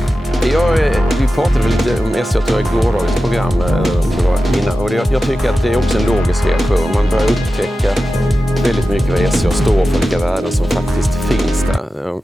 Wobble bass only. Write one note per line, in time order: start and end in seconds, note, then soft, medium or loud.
1.79 1.95 F1 loud
2.48 2.64 F1 loud
3.16 3.67 F1 loud
3.68 4.18 G#1 loud
4.54 4.69 F1 loud
5.22 5.38 F1 medium
7.28 7.44 F1 loud
7.96 8.12 F1 loud
8.14 8.98 F1 loud
8.99 9.49 F#1 loud
10.02 10.18 F1 medium
10.71 10.87 F1 medium